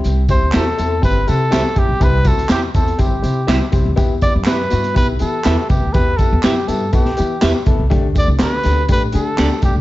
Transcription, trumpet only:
X:1
M:4/4
L:1/8
Q:1/4=122
K:Clyd
V:1 name="Trumpet"
z c A2 B A2 G | B A G A G3 z | z d B2 B A2 G | B A G A G3 z |
z d B2 B A2 G |]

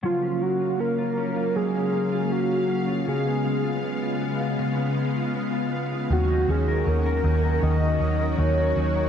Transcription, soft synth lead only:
X:1
M:4/4
L:1/8
Q:1/4=79
K:F#
V:1 name="Soft synth lead"
E F A2 G2 F2 | G3 z4 z | F G A2 d2 c2 |]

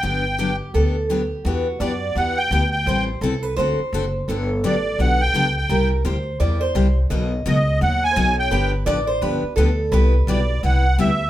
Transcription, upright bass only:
X:1
M:4/4
L:1/8
Q:"Swing" 1/4=170
K:G
V:1 name="Upright bass" clef=bass
G,,,4 D,,4 | E,,2 F,,2 E,,2 D,,2 | A,,,2 C,,2 D,, z F,,,2 | G,,,2 A,,,2 B,,,2 ^C,,2 |
C,,2 D,,2 E,,2 C,,2 | B,,,2 ^C,,2 ^D,,2 B,,,2 | G,,,2 A,,,2 G,,, z D,,2 | C,,2 B,,,2 C,,2 D,,2 |]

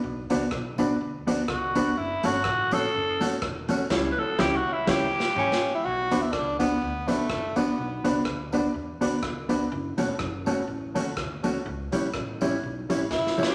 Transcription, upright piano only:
X:1
M:4/4
L:1/8
Q:"Swing" 1/4=124
K:Bm
V:1 name="Upright piano"
z [DFBd] [Bd] [DFBd] z [DFBd] z [DFBd] | z [CFAc] [Ac] [CFAc] z [CFAc] [Ac] [CFAc] | [CEGc] z [CEGc] z [CEGc] z3 | z [DFBd] [Bd] [DFBd] z [DFBd] z [DFBd] |
z [DFBd] [Bd] [DFBd] z [DFBd] z [DFBd] | z [CFAc] [Ac] [CFAc] z [CFAc] z [CFAc] | z [CEGc] [Gc] [CEGc] z [CEGc] z [CEGc] |]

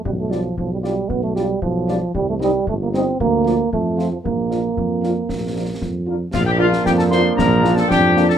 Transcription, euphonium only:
X:1
M:2/4
L:1/16
Q:1/4=115
K:Bb
V:1 name="Euphonium"
G, A, F,2 F, G, G,2 | =B, A, G,2 F,4 | G, A, G,2 A, B, C2 | B,4 A,3 F, |
B,8- | B,6 z2 | B,8- | B,4 D4 |]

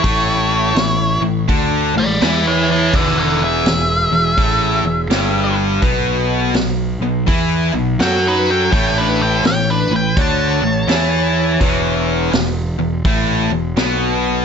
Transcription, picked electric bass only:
X:1
M:4/4
L:1/8
Q:"Swing" 1/4=83
K:A
V:1 name="Picked electric bass" clef=bass
A,,,2 A,,, A,,, D,, A,,, E,,2 | E,,,2 E,,, E,,, A,,, E,,, =G,,,2 | B,,,2 B,,, B,,, E,, B,,, F,,2 | A,,,2 A,,, A,,, D,, A,,, E,,2 |
E,,,2 E,,, E,,, A,,, E,,, B,,,2 |]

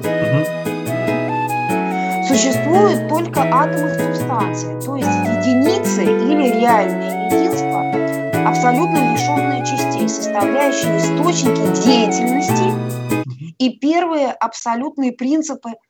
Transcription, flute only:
X:1
M:4/4
L:1/8
Q:1/4=145
K:E
V:1 name="Flute"
d3 z e2 a g- | g f2 e2 d2 z | e c3 z4 | g e3 z2 =f2 |
e2 f2 f2 e2 | f2 g2 f2 g2 | z d c2 e z3 | z g f2 a z3 |]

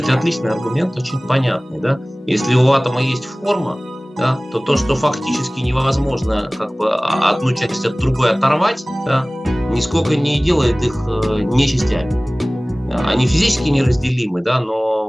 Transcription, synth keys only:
X:1
M:4/4
L:1/8
Q:"Swing 16ths" 1/4=102
K:B
V:1 name="Synth keys"
[G,DFB]8 | [G,DFB]8 | [G,A,B,F]8 | [F,=G,EB]8 |
[G,DFB]3 z [G,DFB]3 z | [G,DFB]3 z [G,DFB]3 z |]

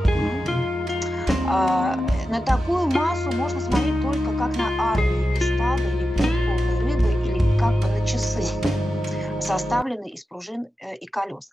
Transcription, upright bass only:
X:1
M:12/8
L:1/8
Q:3/8=49
K:Fm
V:1 name="Upright bass" clef=bass
F,,3 E,,3 F,,3 D,,3 | C,,3 B,,,3 A,,,3 G,,,3 |]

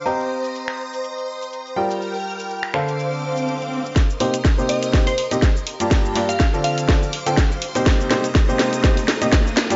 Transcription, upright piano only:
X:1
M:4/4
L:1/16
Q:"Swing 16ths" 1/4=123
K:Cdor
V:1 name="Upright piano"
[CGceb]12- [CGceb]2 [G,FBdg]2- | [G,FBdg]6 [D,DAcf]8- [D,DAcf]2 | z2 [C,B,EGc] z2 [C,B,EGc]3 [C,B,EGc] z2 [C,B,EGe] z3 [G,,B,FGd]- | [G,,B,FGd]2 [G,,B,FGd] z2 [D,CFAd]3 [D,CFAd] z2 [D,CFAg] z3 [C,B,EGc]- |
[C,B,EGc]2 [C,B,EGc] z2 [C,B,EGc]3 [C,B,EGc] z2 [C,B,EGe] z3 [G,,B,FGd] |]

